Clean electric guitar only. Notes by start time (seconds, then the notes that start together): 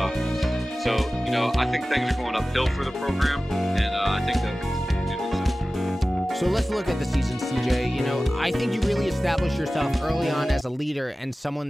0.01 D#4 F#4 A#4
0.15 D#4 F#4 B4
0.29 muted clean electric guitar stroke
0.44 D#4 F#4 A#4
0.72 muted clean electric guitar stroke
0.86 D#4 F#4 B4
1.00 muted clean electric guitar stroke
1.14 muted clean electric guitar stroke
1.41 muted clean electric guitar stroke
1.56 muted clean electric guitar stroke
1.69 muted clean electric guitar stroke
1.82 D#4 F#4 A#4
1.97 D#4 F#4 A#4
2.26 D#4 F#4 A#4
2.39 D#4 F#4 B4
2.53 muted clean electric guitar stroke
2.66 C#4 F4 A#4
2.80 muted clean electric guitar stroke
2.95 muted clean electric guitar stroke
3.07 C#4 F4 C#5
3.22 muted clean electric guitar stroke
3.36 muted clean electric guitar stroke
3.64 muted clean electric guitar stroke
3.78 muted clean electric guitar stroke
3.92 muted clean electric guitar stroke
4.05 C#4 F4 A#4
4.19 C#4 F4 A#4
4.33 muted clean electric guitar stroke
4.47 C#4 F4 A#4
4.61 C#4 F4 C#5
4.75 muted clean electric guitar stroke
4.88 C#4 F4 A#4
5.03 muted clean electric guitar stroke
5.17 muted clean electric guitar stroke
5.32 C#4 F4 C#5
5.45 muted clean electric guitar stroke
5.60 muted clean electric guitar stroke
5.88 muted clean electric guitar stroke
6.02 muted clean electric guitar stroke
6.17 muted clean electric guitar stroke
6.30 C#4 F4 A#4
6.44 C#4 F4 A#4
6.72 C#4 F4 A#4
6.85 D#4 F#4 B4
6.99 muted clean electric guitar stroke
7.13 D#4 F#4 A#4
7.28 muted clean electric guitar stroke
7.42 muted clean electric guitar stroke
7.56 D#4 F#4 B4
7.70 muted clean electric guitar stroke
7.84 muted clean electric guitar stroke
8.12 muted clean electric guitar stroke
8.26 muted clean electric guitar stroke
8.40 muted clean electric guitar stroke
8.54 D#4 F#4 A#4
8.67 D#4 F#4 A#4
8.82 muted clean electric guitar stroke
8.96 D#4 F#4 A#4
9.10 D#4 F#4 B4
9.24 muted clean electric guitar stroke
9.38 C#4 F4 B4
9.53 muted clean electric guitar stroke
9.67 muted clean electric guitar stroke
9.81 C#4 F4 C#5
10.10 muted clean electric guitar stroke
10.37 muted clean electric guitar stroke
10.52 muted clean electric guitar stroke